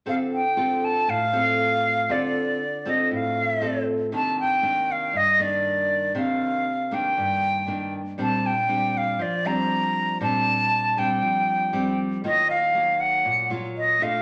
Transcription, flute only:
\new Staff \with { instrumentName = "Flute" } { \time 4/4 \key d \phrygian \tempo 4 = 118 f''8 g''4 a''8 f''2 | d''4. ees''8 f''4. r8 | a''8 g''4 f''8 ees''8 d''4. | f''4. g''2 r8 |
a''8 g''4 f''8 d''8 bes''4. | a''4. g''2 r8 | ees''8 f''4 ges''4 r8 ees''8 f''8 | }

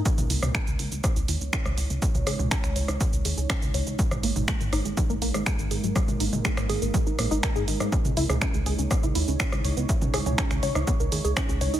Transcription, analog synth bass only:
\new Staff \with { instrumentName = "Analog synth bass" } { \clef bass \time 4/4 \key cis \dorian \tempo 4 = 122 r16 cis,16 cis,16 cis,16 r16 cis,16 cis,16 cis,16 r16 cis,16 dis,16 cis,16 r16 cis,16 cis,16 cis,16 | r16 cis,16 cis,16 cis,16 r16 cis,16 cis,16 cis,16 r16 cis,16 dis,16 cis,16 r16 cis,16 cis,16 cis,16 | r16 gis,,16 gis,,16 gis,,16 r16 gis,,16 gis,,16 gis,,16 r16 gis,,16 ais,,16 gis,,16 r16 gis,,16 gis,,16 gis,,16 | r16 gis,,16 gis,,16 gis,,16 r16 gis,,16 gis,,16 gis,,16 r16 gis,,16 ais,,16 gis,,16 r16 gis,,16 gis,,16 gis,16 |
r16 cis,16 cis,16 cis,16 r16 cis,16 cis,16 cis,16 r16 cis,16 dis,16 cis,16 r16 cis,16 cis,16 cis,16 | r16 cis,16 cis,16 cis,16 r16 cis,16 cis,16 cis,16 r16 cis,16 dis,16 cis,16 r16 cis,16 cis,16 cis,16 | }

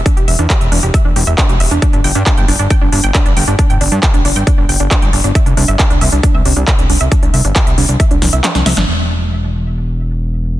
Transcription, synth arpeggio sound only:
\new Staff \with { instrumentName = "Synth arpeggio sound" } { \time 4/4 \key c \lydian \tempo 4 = 136 d'16 g'16 e''16 d'16 g'16 e''16 d'16 g'16 e''16 d'16 g'16 e''16 d'16 g'16 e''16 d'16 | d'16 d'16 g''16 d'16 d'16 g''16 d'16 d'16 g''16 d'16 d'16 g''16 d'16 d'16 g''16 d'16 | d'16 g''16 d'16 d'16 g''16 d'16 d'16 g''16 d'16 d'16 g''16 d'16 d'16 g''16 d'16 d'16 | e''16 d'16 d'16 e''16 d'16 d'16 e''16 d'16 d'16 e''16 d'16 d'16 e''16 d'16 d'16 e''16 |
d'16 d'16 e''16 d'16 d'16 e''16 d'16 d'16 e''16 d'16 d'16 e''16 d'16 d'16 e''16 d'16 | r1 | }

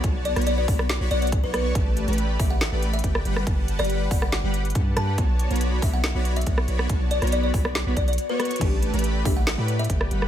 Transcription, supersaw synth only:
\new Staff \with { instrumentName = "Supersaw synth" } { \time 4/4 \key b \minor \tempo 4 = 140 <b fis' cis'' d'' a''>8. <b fis' cis'' d'' b''>8. <b fis' cis'' d'' b''>16 r8 <b fis' cis'' d'' b''>16 <b fis' cis'' d'' fis''>16 r8 <b fis' cis'' d'' cis'''>8. | <a g' b' d'' a''>8. <a g' b' d'' b''>8. <a g' b' d'' b''>16 r8 <a g' b' d'' b''>8 r16 <a g' b' d'' g''>8 <g g' b' fis'' b''>8 | <g g' b' fis'' a''>8. <g g' b' fis'' b''>8. <g g' b' fis'' b''>16 r8 <g g' b' fis'' b''>8 r16 <g g' b' fis'' a''>8 <g g' b' fis'' b''>8 | <b fis' cis'' d'' a''>8. <b fis' cis'' d'' b''>8. <b fis' cis'' d'' b''>16 r8 <b fis' cis'' d'' b''>8 r16 <b fis' cis'' d'' fis''>8 <b fis' cis'' d'' b''>8 |
<b fis' cis'' d'' a''>8. <b fis' cis'' d'' b''>8. <b fis' cis'' d'' b''>16 r8 <b fis' cis'' d'' b''>16 <b fis' cis'' d'' fis''>16 r8 <b fis' cis'' d'' cis'''>8. | <a g' b' d'' a''>8. <a g' b' d'' b''>8. <a g' b' d'' b''>16 r8 <a g' b' d'' b''>8 r16 <a g' b' d'' g''>8 <g g' b' fis'' b''>8 | }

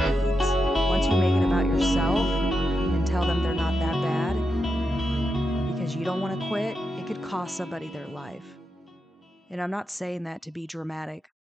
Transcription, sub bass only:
\new Staff \with { instrumentName = "Sub bass" } { \clef bass \time 4/4 \key fis \mixolydian \tempo 4 = 85 fis,,4 fis,,8 fis,8 fis,,8 fis,,8 fis,,8 fis,,8 | cis,4 cis,8 cis8 cis,8 cis,8 cis,8 cis,8 | r1 | r1 | }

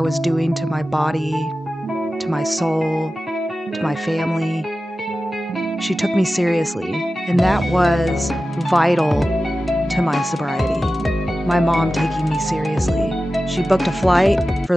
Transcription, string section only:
\new Staff \with { instrumentName = "String section" } { \clef bass \time 4/4 \key cis \minor \tempo 4 = 131 << { r1 | r1 | r1 | r1 |
<cis e'>1~ | <cis e'>1 | <bis, dis'>1 | <cis e'>1 | } \\ { r1 | r1 | r1 | r1 |
<e gis>1 | <fis a>1 | <dis gis>1 | <fis a>1 | } >> }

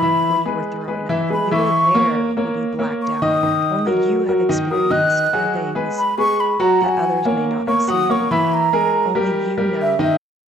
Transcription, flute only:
\new Staff \with { instrumentName = "Flute" } { \time 4/4 \key e \lydian \tempo 4 = 142 b''4 r2 b''8 cis'''8~ | cis'''4 r2 cis'''8 dis'''8~ | dis'''4 r2 dis'''8 fis'''8~ | fis'''4 r4 b''8 cis'''8 b''8 ais''8 |
gis''4. r8 cis'''8 dis'''8 cis'''8 b''8 | bes''4. r4. e''8 e''8 | }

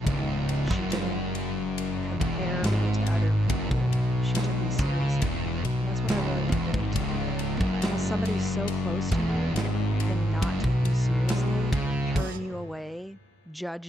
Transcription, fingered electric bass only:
\new Staff \with { instrumentName = "Fingered electric bass" } { \clef bass \time 4/4 \key cis \minor \tempo 4 = 69 cis,,8. r4. r16 e,,8 gis,,4 | fis,,16 b,,4~ b,,16 cis,8 e,,8 b,,8 cis,,8 e,,16 gis,,16 | cis,,8. fis,,4.~ fis,,16 e,,8 gis,,4 | fis,,16 b,,4~ b,,16 cis,8 r2 | }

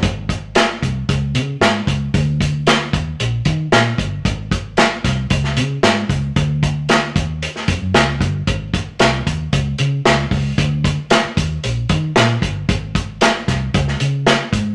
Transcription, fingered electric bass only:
\new Staff \with { instrumentName = "Fingered electric bass" } { \clef bass \time 4/4 \key aes \mixolydian \tempo 4 = 114 aes,,4. c,8 des,8 des8 aes,8 des,8 | d,4. ees,8 bes,,8 ees8 bes,8 g,,8 | aes,,4. c,8 des,8 des8 aes,8 des,8 | d,4. ees,8. r16 f,16 ges,16 des,8 g,,8 |
aes,,4 c,8 ees,8 des,8 des8 des,8 des,8 | d,4 r8 ees,8 bes,,8 ees8 bes,8 g,,8 | aes,,4. c,8 des,8 des4 aes,8 | }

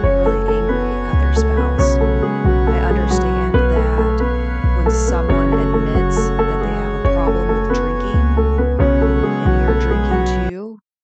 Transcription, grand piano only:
\new Staff \with { instrumentName = "Grand piano" } { \time 4/4 \key fis \minor \tempo 4 = 137 <cis' cis''>8 <a a'>8 <a a'>8 <b b'>4. <a a'>8 <b b'>8 | <cis' cis''>8 <a a'>8 <gis gis'>8 <fis fis'>8 <a a'>8 <gis gis'>8 <fis fis'>4 | <b b'>8 <a a'>8 <a a'>8 <b b'>4. <a a'>8 <b b'>8 | <cis' cis''>8 <a a'>8 <a a'>8 <fis fis'>8 <a a'>8 <a a'>8 <gis gis'>4 |
<cis' cis''>8 <a a'>8 <a a'>8 <b b'>4. <a a'>8 <b b'>8 | <cis' cis''>8 <a a'>8 <gis gis'>8 <fis fis'>8 <a a'>8 <gis gis'>8 <fis fis'>4 | }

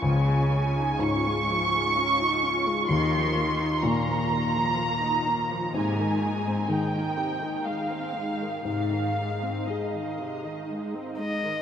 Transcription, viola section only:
\new Staff \with { instrumentName = "Viola section" } { \clef bass \time 3/4 \key aes \major \tempo 4 = 62 << { f'2.~ | f'2. | ees'2. | ees'2. | } \\ { f16 aes16 des'16 ees'16 des'16 aes16 f16 aes16 des'16 ees'16 des'16 aes16 | ees16 f16 bes16 ees'16 bes16 f16 ees16 f16 bes16 ees'16 bes16 f16 | c16 ees16 aes16 c'16 aes16 ees16 c16 ees16 aes16 c'16 aes16 ees16 | c16 ees16 aes16 c'16 aes16 ees16 c16 ees16 aes16 c'16 aes16 ees16 | } >> }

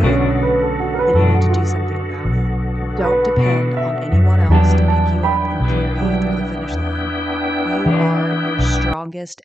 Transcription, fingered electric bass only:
\new Staff \with { instrumentName = "Fingered electric bass" } { \clef bass \time 12/8 \key b \minor \tempo 4. = 54 b,,4. fis,4. b,,4. b,4 fis,8 | e,4. b,,4. e,4. e4 b,,8 | }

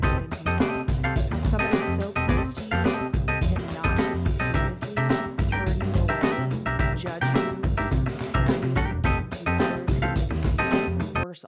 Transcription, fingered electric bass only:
\new Staff \with { instrumentName = "Fingered electric bass" } { \clef bass \time 4/4 \key f \major \tempo 4 = 107 f,,16 r8 f,16 r8 c,8 r16 ees,8 r8 f,16 r16 e,,16 | f,,16 r8 f,16 r8 c,8 f,16 r8 f,16 r16 f,16 r16 b,,16 | c,16 r8 c16 r8 g,,8 r16 g,8 r8 c16 r16 b,,16 | c,16 r8 c16 r8 g,,8 c16 r8 c16 r16 c16 r16 e,,16 |
f,,16 r8 f,16 r8 c,8 r16 ees,8 r8 f,16 r16 e,,16 | }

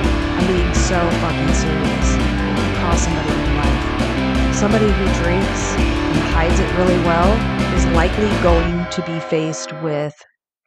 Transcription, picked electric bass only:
\new Staff \with { instrumentName = "Picked electric bass" } { \clef bass \time 4/4 \key d \mixolydian \tempo 4 = 167 d,,4 d,,8 d,,8 c,8 d,,8 a,,8 c,8 | c,4 c,8 bes,,8 b,,8 b,,8 fis,,8 fis,,8 | d,,4 d,,8 d,,8 c,8 d,,8 b,,8 c,8 | c,4 c,8 c,8 b,,8 b,,8 fis,,8 fis,,8 |
d,,4 d,,8 d,,8 c,8 d,,8 b,,8 c,8 | c,4 c,8 c,8 d,,8 d,,8 a,,8 d,,8 | r1 | }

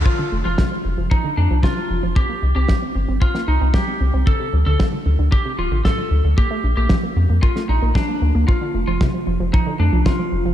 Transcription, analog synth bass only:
\new Staff \with { instrumentName = "Analog synth bass" } { \clef bass \time 4/4 \key bes \major \tempo 4 = 114 r8 f,,16 f,,16 r8 f,,16 f,,16 r8 f,16 c,16 r8 f,,16 f,,16 | r8 c,16 c,16 r8 g,,16 g,,16 r8 c,16 c,16 r8 c,16 c,16 | r8 d,16 d,16 r8 d,16 d,16 r8 d,,16 a,,16 r8 d,16 d,16 | r8 bes,,16 bes,,16 r8 f,16 f,16 r8 bes,,16 bes,,16 r8 d,16 d,16 |
r8 f,,16 f,,16 r8 f,,16 f,,16 r8 f,16 c,16 r8 f,,16 f,,16 | }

